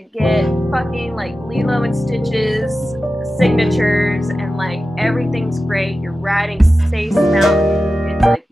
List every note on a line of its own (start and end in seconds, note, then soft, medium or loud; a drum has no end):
0.20 3.40 D#2 soft
0.20 3.41 A#2 soft
0.20 3.41 F3 soft
0.20 3.42 C4 soft
0.25 1.57 G4 soft
1.55 3.41 C3 soft
1.55 3.41 G3 soft
1.55 3.42 D4 soft
1.55 3.42 G4 soft
2.22 2.77 A#4 soft
2.62 3.24 C5 soft
3.03 3.57 D5 soft
3.39 6.60 E2 soft
3.39 5.00 B2 soft
3.39 6.61 F#3 soft
3.39 6.61 D#4 soft
3.45 6.62 G#4 medium
5.01 6.61 B2 soft
5.01 6.61 E3 soft
5.01 6.61 C#4 soft
5.01 6.62 E4 soft
6.60 8.16 D#2 medium
6.60 brush sweep soft
7.11 8.36 G3 soft
7.11 8.36 A#3 soft
7.17 8.36 D3 soft
7.17 7.42 D5 medium
7.21 8.36 F4 soft
7.41 8.23 A#4 medium
7.41 8.18 D#5 medium
7.41 snare soft
7.41 hi-hat pedal soft
7.46 8.36 G4 medium
8.20 8.36 A#2 medium
8.20 8.36 G5 medium
8.20 brush sweep soft
8.25 8.36 A#4 medium
8.25 8.36 D5 medium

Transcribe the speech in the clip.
get fucking like Lilo and Stitches signatures, and like everything's great. You're riding Space Mountain. It's like,